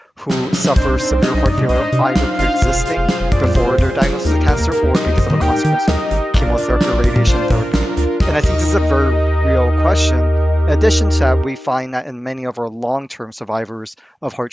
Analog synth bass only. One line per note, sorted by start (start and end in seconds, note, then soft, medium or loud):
0.76 0.85 C2 loud
0.88 0.97 C2 loud
1.11 1.20 C2 loud
1.34 1.44 C2 loud
1.58 1.67 C3 loud
1.69 1.78 C2 loud
1.93 2.02 C3 loud
2.16 2.25 C2 loud
2.39 2.48 G1 loud
2.62 2.71 F1 loud
2.74 2.83 F1 loud
2.97 3.06 F1 loud
3.20 3.30 F1 loud
3.44 3.53 F2 medium
3.55 3.65 F1 loud
3.78 3.88 F2 loud
4.02 4.11 F1 loud
4.25 4.53 D#2 loud
4.60 4.69 D#2 medium
4.83 4.92 D#2 loud
5.06 5.16 D#2 loud
5.30 5.39 D#3 loud
5.41 5.51 D#2 loud
5.65 5.74 D#3 loud
5.88 5.97 D#2 loud
6.11 6.20 G#1 loud
6.34 6.44 A#1 loud
6.46 6.55 A#1 loud
6.69 6.79 A#1 loud
6.93 7.02 A#1 loud
7.16 7.25 A#2 loud
7.27 7.37 A#1 loud
7.50 7.60 A#2 loud
7.74 7.83 A#1 loud
7.97 8.06 D2 loud
8.20 8.33 D#2 loud
8.44 11.41 D#2 loud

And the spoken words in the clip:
who suffers severe heart failure either pre-existing before their diagnosis of cancer or because of a consequence of chemotherapy or radiation therapy. And I think this is a very real question. In addition to that, we find that in many of our long-term survivors of heart